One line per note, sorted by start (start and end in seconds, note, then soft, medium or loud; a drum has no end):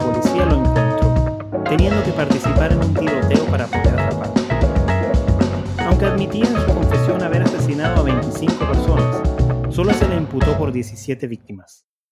0.00 0.35 D#3 medium
0.00 0.35 F#3 medium
0.00 0.36 A3 medium
0.00 0.36 B3 medium
0.00 0.28 D#4 loud
0.00 muted clean electric guitar stroke soft
0.00 snare soft
0.00 closed hi-hat medium
0.00 high conga medium
0.13 muted fingered electric bass stroke medium
0.13 muted clean electric guitar stroke soft
0.13 closed hi-hat medium
0.25 0.54 C#4 medium
0.25 muted fingered electric bass stroke soft
0.25 muted clean electric guitar stroke soft
0.25 snare loud
0.39 0.48 D#2 medium
0.39 0.50 A4 medium
0.39 0.51 C#5 medium
0.39 0.51 D#5 medium
0.39 high conga medium
0.39 low conga medium
0.50 1.54 D#4 medium
0.50 kick loud
0.50 closed hi-hat medium
0.50 high conga medium
0.65 0.74 B1 medium
0.65 muted clean electric guitar stroke soft
0.65 kick loud
0.65 closed hi-hat soft
0.76 0.87 B2 medium
0.76 1.00 A4 medium
0.76 1.01 C#5 medium
0.76 1.01 D#5 medium
0.76 closed hi-hat medium
0.76 muted conga soft
0.90 closed hi-hat soft
1.02 1.13 B2 loud
1.02 muted clean electric guitar stroke soft
1.02 kick medium
1.02 closed hi-hat medium
1.16 1.25 B1 loud
1.16 muted clean electric guitar stroke soft
1.16 kick medium
1.16 closed hi-hat medium
1.16 high conga medium
1.27 muted clean electric guitar stroke soft
1.40 muted clean electric guitar stroke soft
1.52 1.70 D#3 medium
1.52 1.70 F#3 medium
1.52 1.70 A3 medium
1.52 1.71 C#4 medium
1.66 1.77 A4 medium
1.66 1.78 C#5 medium
1.66 1.78 F#5 medium
1.78 2.00 F#1 medium
1.78 2.25 E3 medium
1.78 2.25 G#3 medium
1.78 2.26 A#3 medium
1.78 1.87 C4 medium
1.78 muted clean electric guitar stroke soft
1.78 kick loud
1.78 crash loud
1.78 muted conga soft
1.78 low conga medium
1.86 2.29 C#4 loud
1.91 2.03 G#4 medium
1.91 2.04 A#4 medium
1.91 2.04 E5 medium
1.91 closed hi-hat soft
2.04 muted clean electric guitar stroke soft
2.04 closed hi-hat medium
2.04 muted conga soft
2.04 high conga medium
2.19 muted clean electric guitar stroke soft
2.19 muted fingered electric bass stroke soft
2.19 closed hi-hat medium
2.30 muted clean electric guitar stroke soft
2.30 muted fingered electric bass stroke soft
2.30 snare loud
2.44 2.54 A#1 loud
2.44 2.54 G#4 medium
2.44 2.56 A#4 medium
2.44 2.56 E5 medium
2.44 snare soft
2.44 high conga medium
2.44 low conga medium
2.55 2.79 E3 medium
2.55 2.79 G#3 medium
2.55 2.80 A#3 medium
2.55 2.80 C#4 loud
2.55 muted clean electric guitar stroke soft
2.55 kick loud
2.55 closed hi-hat medium
2.55 high conga medium
2.69 2.79 C#2 medium
2.69 muted clean electric guitar stroke soft
2.69 kick loud
2.69 closed hi-hat medium
2.81 2.93 F#2 loud
2.81 muted clean electric guitar stroke soft
2.81 closed hi-hat medium
2.81 muted conga soft
2.96 3.49 E3 medium
2.96 3.50 G#3 medium
2.96 3.50 A#3 medium
2.96 3.50 C#4 loud
2.96 muted clean electric guitar stroke medium
2.96 closed hi-hat soft
3.07 3.26 G#4 medium
3.07 3.21 A#4 medium
3.07 3.20 E5 loud
3.07 muted fingered electric bass stroke soft
3.07 closed hi-hat medium
3.21 3.31 F#2 medium
3.21 muted clean electric guitar stroke medium
3.21 closed hi-hat medium
3.21 high conga medium
3.32 muted clean electric guitar stroke soft
3.32 snare loud
3.32 muted conga soft
3.47 3.57 F#2 medium
3.47 muted clean electric guitar stroke soft
3.47 high conga medium
3.59 open hi-hat medium
3.73 3.82 F1 medium
3.73 3.83 G#4 medium
3.73 3.84 A#4 medium
3.73 3.85 F#5 medium
3.73 closed hi-hat medium
3.73 low conga medium
3.84 4.05 F#1 loud
3.84 4.31 E3 medium
3.84 4.31 G#3 medium
3.84 4.31 A#3 medium
3.84 4.32 C#4 medium
3.84 kick loud
3.84 closed hi-hat medium
3.84 muted conga soft
3.84 low conga medium
3.98 4.08 G#4 medium
3.98 4.10 A#4 medium
3.98 4.10 E5 medium
3.98 closed hi-hat soft
4.10 muted clean electric guitar stroke soft
4.10 closed hi-hat medium
4.10 high conga medium
4.24 muted clean electric guitar stroke soft
4.24 muted fingered electric bass stroke soft
4.24 closed hi-hat medium
4.36 muted fingered electric bass stroke soft
4.36 muted clean electric guitar stroke soft
4.36 snare loud
4.50 4.59 A#1 medium
4.50 4.60 G#4 medium
4.50 4.61 A#4 medium
4.50 4.62 E5 medium
4.50 high conga medium
4.50 low conga medium
4.61 4.85 E3 medium
4.61 4.85 G#3 medium
4.61 4.85 A#3 medium
4.61 4.86 C#4 loud
4.61 muted clean electric guitar stroke soft
4.61 kick medium
4.61 closed hi-hat medium
4.61 high conga medium
4.75 4.85 F#1 loud
4.75 muted clean electric guitar stroke soft
4.75 kick medium
4.75 closed hi-hat medium
4.88 4.99 F#2 loud
4.88 5.12 G#4 medium
4.88 5.12 A#4 loud
4.88 5.12 E5 loud
4.88 closed hi-hat medium
4.88 muted conga soft
5.01 5.54 E3 medium
5.01 5.55 G#3 medium
5.01 5.55 A#3 medium
5.01 5.08 C4 medium
5.01 closed hi-hat soft
5.09 5.59 C#4 loud
5.14 muted fingered electric bass stroke medium
5.14 muted clean electric guitar stroke soft
5.14 kick medium
5.14 closed hi-hat medium
5.27 5.37 F#2 loud
5.27 muted clean electric guitar stroke soft
5.27 kick medium
5.27 closed hi-hat medium
5.27 high conga medium
5.39 5.60 F#1 loud
5.39 muted clean electric guitar stroke soft
5.39 snare loud
5.39 muted conga soft
5.53 muted clean electric guitar stroke soft
5.53 closed hi-hat soft
5.53 high conga medium
5.65 5.76 F#1 medium
5.65 open hi-hat medium
5.65 muted conga soft
5.79 5.91 G#4 medium
5.79 5.91 A#4 medium
5.79 5.92 F#5 medium
5.79 closed hi-hat soft
5.79 low conga medium
5.90 6.11 B1 loud
5.90 6.36 D#3 medium
5.90 6.37 F#3 medium
5.90 6.37 A3 medium
5.90 6.37 C#4 loud
5.90 muted clean electric guitar stroke soft
5.90 kick loud
5.90 closed hi-hat loud
5.90 muted conga soft
5.90 low conga medium
6.04 6.15 A4 medium
6.04 6.16 C#5 medium
6.04 6.16 D#5 medium
6.04 closed hi-hat soft
6.16 muted clean electric guitar stroke soft
6.16 closed hi-hat medium
6.16 muted conga soft
6.16 high conga medium
6.30 muted clean electric guitar stroke soft
6.30 muted fingered electric bass stroke soft
6.30 closed hi-hat medium
6.41 muted clean electric guitar stroke soft
6.41 muted fingered electric bass stroke medium
6.41 snare loud
6.55 6.65 D#2 medium
6.55 6.66 A4 medium
6.55 6.66 C#5 medium
6.55 6.67 D#5 medium
6.55 snare soft
6.55 closed hi-hat soft
6.55 high conga medium
6.55 low conga medium
6.67 6.91 D#3 medium
6.67 6.91 F#3 medium
6.67 6.91 A3 medium
6.67 6.91 C#4 loud
6.67 muted clean electric guitar stroke medium
6.67 kick loud
6.67 closed hi-hat medium
6.67 muted conga soft
6.67 high conga medium
6.81 6.91 F#2 medium
6.81 muted clean electric guitar stroke soft
6.81 kick loud
6.81 closed hi-hat medium
6.91 7.05 B2 loud
6.91 7.16 A4 medium
6.91 7.17 C#5 medium
6.91 7.17 D#5 medium
6.91 closed hi-hat medium
6.95 muted conga soft
7.08 7.61 D#3 medium
7.08 7.61 F#3 medium
7.08 7.61 A3 medium
7.08 7.61 C#4 loud
7.08 closed hi-hat soft
7.18 muted clean electric guitar stroke soft
7.18 muted fingered electric bass stroke soft
7.18 closed hi-hat medium
7.32 7.42 B2 medium
7.32 muted clean electric guitar stroke soft
7.32 closed hi-hat soft
7.32 high conga medium
7.44 muted clean electric guitar stroke soft
7.44 snare loud
7.59 7.68 B2 medium
7.59 muted clean electric guitar stroke soft
7.59 closed hi-hat soft
7.59 high conga medium
7.71 open hi-hat medium
7.71 muted conga soft
7.84 7.96 A#1 medium
7.84 7.94 A4 medium
7.84 7.95 C#5 medium
7.84 7.96 F#5 medium
7.84 closed hi-hat medium
7.84 low conga medium
7.95 8.16 B1 loud
7.95 8.42 D#3 medium
7.95 8.43 F#3 medium
7.95 8.43 A3 medium
7.95 8.43 C#4 medium
7.95 muted clean electric guitar stroke soft
7.95 kick loud
7.95 closed hi-hat loud
7.95 muted conga soft
7.95 low conga medium
8.09 8.19 A4 medium
8.09 8.20 C#5 medium
8.09 8.21 D#5 loud
8.21 muted clean electric guitar stroke soft
8.21 closed hi-hat medium
8.21 muted conga soft
8.21 high conga medium
8.35 muted clean electric guitar stroke medium
8.35 muted fingered electric bass stroke soft
8.35 closed hi-hat medium
8.47 muted clean electric guitar stroke soft
8.47 muted fingered electric bass stroke soft
8.47 snare loud
8.47 muted conga soft
8.61 8.70 D#2 medium
8.61 8.71 A4 medium
8.61 8.72 C#5 medium
8.61 8.72 D#5 medium
8.61 high conga medium
8.61 low conga medium
8.72 8.96 D#3 medium
8.72 8.96 F#3 medium
8.72 8.97 A3 medium
8.72 8.97 B3 loud
8.72 muted clean electric guitar stroke soft
8.72 kick loud
8.72 closed hi-hat medium
8.72 muted conga soft
8.72 high conga medium
8.85 8.96 B1 medium
8.85 muted clean electric guitar stroke soft
8.85 kick loud
8.85 closed hi-hat soft
8.97 9.10 B2 medium
8.97 9.22 A4 medium
8.97 9.22 C#5 medium
8.97 9.23 D#5 medium
8.97 closed hi-hat medium
8.97 muted conga soft
9.13 9.66 D#3 medium
9.13 9.66 F#3 medium
9.13 9.67 A3 medium
9.13 9.67 C#4 medium
9.24 muted clean electric guitar stroke soft
9.24 muted fingered electric bass stroke soft
9.24 kick medium
9.24 closed hi-hat medium
9.24 muted conga soft
9.38 9.48 B2 medium
9.38 muted clean electric guitar stroke soft
9.38 kick medium
9.38 closed hi-hat medium
9.38 high conga medium
9.49 9.70 B1 loud
9.49 muted clean electric guitar stroke medium
9.64 muted clean electric guitar stroke soft
9.64 high conga medium
9.75 9.86 B1 medium
9.75 muted conga soft
9.90 10.00 A4 medium
9.90 10.01 C#5 medium
9.90 10.01 F#5 medium
9.90 snare medium
9.90 low conga medium
10.00 10.17 F#1 loud
10.00 10.17 E3 medium
10.00 10.17 G#3 medium
10.00 10.17 A#3 medium
10.00 10.17 C#4 medium
10.00 10.18 G#4 medium
10.00 10.18 A#4 medium
10.00 10.18 E5 loud
10.00 kick loud
10.00 snare medium
10.00 high conga medium
10.41 10.65 F#1 medium
10.41 10.66 E3 medium
10.41 10.66 G#3 medium
10.41 10.66 A#3 medium
10.41 10.66 C#4 medium
10.41 10.55 G#4 medium
10.41 10.56 A#4 medium
10.41 10.56 E5 loud
10.41 kick loud
10.41 crash medium
10.41 high conga medium